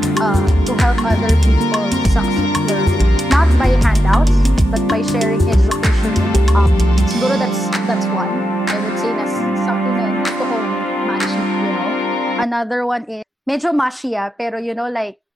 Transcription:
Already playing: D3 G3 C4 F4
0.02 D3, closed hi-hat, djembe slap, cabasa
0.16 G4, closed hi-hat, cabasa, low woodblock
0.34 djembe bass, cabasa
0.39 A#4
0.47 D#2, kick, closed hi-hat, djembe slap
0.66 closed hi-hat, cabasa
0.79 kick, clap, closed hi-hat, cabasa
0.97 A#3, cabasa, low woodblock
1.10 djembe bass
1.29 D#2 D3, closed hi-hat, cabasa
1.42 C2, closed hi-hat, cabasa
1.60 A#3, cabasa
1.74 closed hi-hat, low woodblock
1.91 C4, closed hi-hat, djembe tone, cabasa
2.05 G1 G3 D4, kick, closed hi-hat, cabasa
2.24 F4, cabasa
2.36 D4, djembe slap, djembe tone
2.55 D3, closed hi-hat, djembe slap, cabasa, low woodblock
2.68 G4, closed hi-hat, cabasa
2.86 djembe bass, cabasa
2.99 A#1, closed hi-hat, djembe slap, djembe tone
3.19 closed hi-hat, cabasa
3.32 D2, clap, closed hi-hat, cabasa, low woodblock
3.50 A#3, cabasa
3.63 G1, djembe bass
3.81 D3, kick, closed hi-hat, djembe tone, cabasa
3.95 closed hi-hat, cabasa
4.13 A#3, cabasa, low woodblock
4.27 closed hi-hat, djembe tone
4.45 C4, closed hi-hat, cabasa
4.58 A1 G3, kick, closed hi-hat, cabasa
4.72 G3
4.76 F4, closed hi-hat, cabasa
4.89 D4, djembe slap, djembe tone, low woodblock
5.08 D3, closed hi-hat, djembe slap, cabasa
5.21 G4, closed hi-hat, cabasa
5.40 djembe bass, cabasa
5.52 C2, kick, closed hi-hat, djembe slap, djembe tone
5.70 C4, closed hi-hat, cabasa, low woodblock
5.75 F4 A4
5.84 kick, clap, closed hi-hat, cabasa
6.03 A3, cabasa
6.16 closed hi-hat, djembe bass
6.34 C2 G4, closed hi-hat, cabasa
6.47 D2, closed hi-hat, cabasa, low woodblock
6.66 F3, kick, cabasa
6.79 C2, closed hi-hat
6.97 G3, closed hi-hat, djembe tone, cabasa
7.11 crash
7.74 clap
8.69 clap
10.26 clap
10.79 A#4
11.21 clap

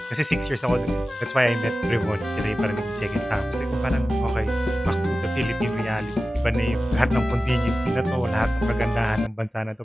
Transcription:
Already playing: B4
0.31 G1 D4 G4 B4, low bongo, low conga, long guiro, claves, maracas
0.68 G1 D4 G4 B4, low bongo, low conga, long guiro, claves, maracas
0.87 G1 D4 G4 B4, low bongo, low conga, long guiro, claves, maracas
1.08 C5
1.26 high bongo, high conga, long guiro, claves, maracas
1.45 B3 B4 C5, high bongo, high conga
1.64 B3 B4 C5, high bongo, high conga, short guiro, maracas
1.83 F2 G3 G4 G5, high conga, low conga, short guiro, claves, maracas
2.01 A4, high bongo, high conga, low conga, long guiro, maracas
2.20 C4 G4 C5 F5, high bongo, high conga
2.39 A#1, high bongo, low bongo, high conga, short guiro, claves, maracas
2.58 G#3 G#4 G#5, high bongo, high conga, short guiro, maracas
2.77 G#3 G#4 G#5, high bongo, high conga, long guiro, maracas
2.95 high bongo, high conga, maracas
2.99 G4
3.14 D4 D5 F5, high bongo, high conga, short guiro, claves, maracas
3.33 C2, high conga, short guiro, maracas
3.51 B3 B4 C5, high bongo, high conga, long guiro, claves, maracas
3.71 B2 B4 C5, high bongo, high conga
3.89 C2, high bongo, low bongo, high conga, short guiro, maracas
4.10 G3 G4 G5, high bongo, high conga, short guiro, maracas
4.27 high bongo, long guiro, claves, maracas
4.47 B3 B4 C5, high bongo, high conga
4.66 B3 B4 C5, high bongo, high conga, short guiro, maracas
4.85 F2 G3 G4 G5, high conga, low conga, short guiro, claves, maracas
5.04 C5, high bongo, high conga, low conga, long guiro, maracas
5.23 C4 C5 F5, high bongo, high conga, maracas
5.41 A#1 C5, high bongo, low bongo, high conga, short guiro, claves, maracas
5.60 G#3 G#4 G#5, high bongo, high conga, short guiro, maracas
5.78 G#3 G#4 G#5, high bongo, high conga, long guiro, maracas
5.98 high bongo, high conga, maracas
6.16 D4 D5 F5, high bongo, high conga, short guiro, claves, maracas
6.35 C2, high conga, short guiro, maracas
6.54 B3 B4 C5, high bongo, high conga, long guiro, claves, maracas
6.67 high bongo
6.73 B2 B4 C5, high conga
6.91 C2, low bongo, high conga, short guiro, maracas
7.05 low bongo
7.10 G3 G4 E5 G5, high conga, short guiro, maracas
7.18 low bongo
7.29 high bongo, high conga, long guiro, claves, maracas
7.48 B3 B4 C5 E5, high bongo, high conga, maracas
7.67 B3 B4 C5, high bongo, high conga, short guiro, maracas
7.85 F2 G3 G4 G5, high conga, low conga, short guiro, claves, maracas
8.05 D5, high bongo, high conga, low conga, long guiro, maracas
8.24 C4 C5 F5, high bongo, high conga
8.42 A#1, high bongo, low bongo, high conga, short guiro, claves, maracas
8.61 G#3 G#4 G#5, high bongo, high conga, short guiro, maracas
8.80 G#3 G#4 D5 G#5, high bongo, high conga, long guiro, maracas
8.99 C5, high bongo, high conga
9.18 D4 D5 F5, high bongo, high conga, short guiro, claves, maracas

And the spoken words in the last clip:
Kasi six years ako, nag, that's why I met Revon. Sila yung parang naging second family. Sabi ko parang, okay, back to the Philippine reality. Iba na yung lahat ng convenience na to, lahat ng kagandahan ng bansa na to.